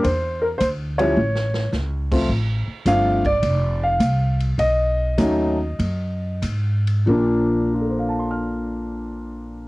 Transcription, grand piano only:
0.03 0.44 C5 medium
0.42 0.47 A#4 medium
0.58 0.67 C5 medium
0.98 1.15 F3 medium
0.98 1.15 G3 medium
0.98 1.15 C#4 medium
0.98 1.16 E4 medium
0.98 1.68 C#5 medium
2.12 2.28 F3 medium
2.12 2.27 A3 medium
2.12 2.28 C4 medium
2.12 2.28 F4 medium
2.86 3.21 F3 medium
2.86 3.21 A3 medium
2.86 3.21 C4 medium
2.86 3.21 D4 medium
2.86 3.23 F5 loud
3.26 3.84 D5 loud
3.83 4.37 F5 medium
4.59 6.39 D#5 loud
5.18 5.56 F#3 medium
5.18 5.56 A3 medium
5.18 5.56 C#4 medium
5.18 5.56 D#4 medium
7.06 9.67 A#2 medium
7.06 9.67 F3 medium
7.06 9.67 A#3 medium
7.06 9.67 D4 medium
7.06 9.67 A#4 medium
7.73 9.67 F4 soft
7.81 9.67 A4 soft
7.89 9.67 C5 soft
7.99 9.67 F5 soft
8.09 9.67 A5 soft
8.19 9.67 C6 soft
8.31 9.67 F6 soft

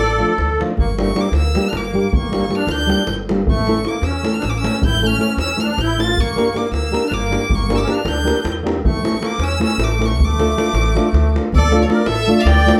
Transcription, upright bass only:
0.00 0.21 A1 medium
0.38 0.62 D2 medium
0.77 1.10 G1 medium
1.32 1.56 D2 medium
1.73 1.97 G1 medium
2.13 2.46 G1 medium
2.67 2.91 D2 loud
3.07 3.47 G1 medium
3.47 3.80 A1 medium
4.02 4.26 E2 medium
4.43 4.67 A1 medium
4.82 5.14 A1 medium
5.37 5.61 E2 medium
5.78 6.18 A1 medium
6.17 6.49 G1 medium
6.72 6.95 D2 medium
7.11 7.35 G1 medium
7.51 7.84 G1 medium
8.05 8.29 D2 medium
8.45 8.85 E2 medium
8.85 9.18 A1 loud
9.38 9.63 E2 medium
9.78 10.18 A1 medium
10.18 10.51 D2 medium
10.73 10.97 A1 medium
11.13 11.37 D2 medium
11.52 11.85 D2 medium
12.07 12.31 A1 medium
12.45 12.70 D2 loud

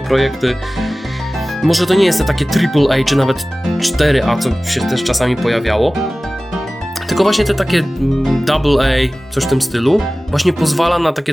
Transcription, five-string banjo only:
0.00 0.33 C4 medium
0.00 0.18 E4 medium
0.04 0.47 G4 medium
0.18 0.75 E4 medium
0.33 1.04 C4 medium
0.47 0.62 G4 medium
0.62 0.90 G4 medium
0.76 2.16 E4 medium
0.91 1.19 G4 medium
1.05 1.48 C4 medium
1.19 1.32 G4 medium
1.34 1.61 G4 medium
1.49 1.77 C4 medium
1.62 1.90 G4 medium
1.77 2.06 C4 medium
1.91 2.32 G4 medium
2.06 2.19 C4 medium
2.20 2.64 C4 medium
2.35 2.48 G4 medium
2.49 2.90 G4 medium
2.64 3.06 C4 medium
2.78 3.19 G3 medium
2.93 3.33 E4 medium
3.07 3.51 C4 medium
3.22 3.36 G4 medium
3.36 3.63 F4 medium
3.51 3.79 C4 medium
3.65 3.92 F4 medium
3.80 4.20 C4 medium
3.94 4.07 F4 medium
4.08 4.36 F4 medium
4.22 4.50 C4 medium
4.37 4.65 F4 medium
4.51 4.92 C4 medium
4.66 4.79 F4 medium
4.80 5.21 F4 medium
4.95 5.35 C4 medium
5.09 5.49 F3 medium
5.24 5.51 F4 medium
5.37 5.66 C4 medium
5.52 5.66 F4 medium
5.66 6.07 D#4 medium
5.95 6.36 G4 medium
6.10 6.50 A#3 medium
6.23 6.64 D#4 medium
6.38 6.78 G4 medium
6.52 6.81 A#3 medium
6.67 6.81 D#4 medium
6.81 6.95 F4 medium
6.96 7.09 F4 medium
7.10 7.38 F4 medium
7.25 7.65 C4 medium
7.39 7.53 F4 medium
7.54 7.67 F4 medium
7.68 7.82 F4 medium
7.83 7.97 F4 medium
8.26 8.32 C4 medium
8.26 8.28 F4 medium
8.84 8.90 C4 medium
8.84 8.86 F4 medium
9.42 9.48 C4 medium
9.42 9.48 E4 medium
9.42 9.48 G4 medium
9.99 10.06 C4 medium
9.99 10.06 E4 medium
9.99 10.06 G4 medium
10.57 10.64 C4 medium
10.57 10.60 F4 medium

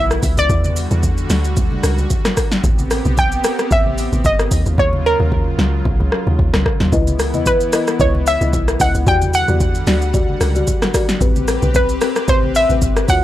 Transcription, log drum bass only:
0.00 0.20 B1 medium
0.23 0.36 C#2 medium
0.38 0.48 C#2 medium
0.50 0.87 E2 loud
0.91 1.26 E2 loud
1.30 1.79 D2 medium
1.83 2.08 C#2 medium
2.64 3.01 A1 loud
3.05 3.40 B1 medium
3.71 4.09 A1 loud
4.12 4.23 A1 medium
4.25 4.49 G1 loud
4.51 4.65 D#2 loud
4.66 4.77 D#2 medium
4.78 5.16 D#2 loud
5.20 5.55 D#2 medium
5.58 5.83 C#2 loud
5.85 5.99 B1 loud
6.00 6.11 C#2 medium
6.27 6.38 D#2 medium
6.39 6.52 D#2 medium
6.54 6.64 C#2 loud
6.80 6.91 D#2 medium
6.92 7.35 C#2 loud
7.34 7.69 E2 medium
8.00 8.37 C#2 loud
8.41 8.52 C#2 medium
8.53 8.77 B1 medium
8.80 8.93 C#2 medium
8.95 9.06 C#2 medium
9.07 9.44 E2 loud
9.48 9.83 E2 loud
9.87 10.37 D2 medium
10.41 10.65 C#2 medium
11.21 11.59 A1 loud
11.62 11.97 B1 medium
12.28 12.66 A1 loud
12.70 12.80 A1 medium
12.82 13.06 G1 medium
13.09 13.22 D#2 medium

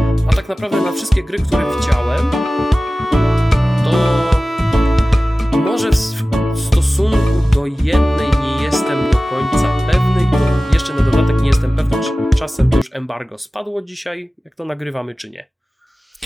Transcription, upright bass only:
0.00 0.30 A1 medium
1.38 1.52 D2 medium
1.52 2.28 D2 medium
3.13 3.50 A1 medium
3.53 4.15 B1 medium
4.59 4.72 A1 medium
4.73 5.49 A1 medium
5.93 6.30 A2 medium
6.33 6.71 A1 medium
6.73 7.10 C#2 medium
7.13 7.51 A1 medium
7.79 7.92 D2 medium
7.94 8.69 D2 medium
9.54 9.91 A1 medium
9.93 10.55 B1 medium
10.99 11.12 A1 medium
11.13 11.89 A1 medium
12.59 12.72 B1 medium
12.73 12.82 A1 medium

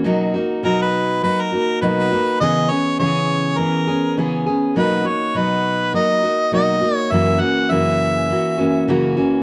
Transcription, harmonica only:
0.65 0.81 A#4 medium
0.82 1.20 B4 medium
1.23 1.43 B4 medium
1.41 1.81 A#4 medium
1.82 2.37 B4 medium
2.40 2.72 D#5 loud
2.70 2.99 C#5 loud
2.99 3.59 C#5 loud
3.58 4.17 A#4 medium
4.78 5.08 B4 medium
5.07 5.38 C#5 medium
5.37 5.94 B4 medium
5.95 6.49 D#5 loud
6.54 6.96 D#5 loud
6.96 7.13 C#5 loud
7.12 7.43 E5 loud
7.41 7.73 F#5 loud
7.71 8.89 E5 loud

